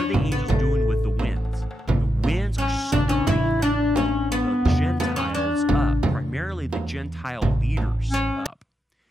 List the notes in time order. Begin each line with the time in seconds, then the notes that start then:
Already playing: C#4
0.13 A1, darbuka dum, frame drum
0.32 B3, darbuka ka
0.48 A1 A3, darbuka dum, frame drum
0.85 darbuka ka
1.19 darbuka tek, frame drum
1.28 darbuka ka
1.36 darbuka tek
1.45 darbuka ka
1.53 darbuka tek
1.62 darbuka ka
1.71 darbuka tek
1.79 darbuka ka
1.88 A1, darbuka dum, frame drum
2.06 darbuka ka
2.24 darbuka tek, frame drum
2.58 C#4
2.92 A1 D4, darbuka dum, frame drum
3.09 C#4
3.27 A1 E4, frame drum, darbuka dum
3.62 D4
3.96 C#4, darbuka tek, frame drum
4.31 B3
4.65 E2, frame drum, darbuka dum
4.83 darbuka ka
5.00 B3, darbuka tek, frame drum
5.16 C#4
5.34 C#4 D4
5.46 D4
5.69 A1, frame drum, darbuka dum
6.03 E2, frame drum, darbuka dum
6.73 darbuka tek, frame drum
7.09 darbuka ka
7.42 A1, frame drum, darbuka dum
7.61 darbuka ka
7.77 darbuka tek, frame drum
8.10 C#4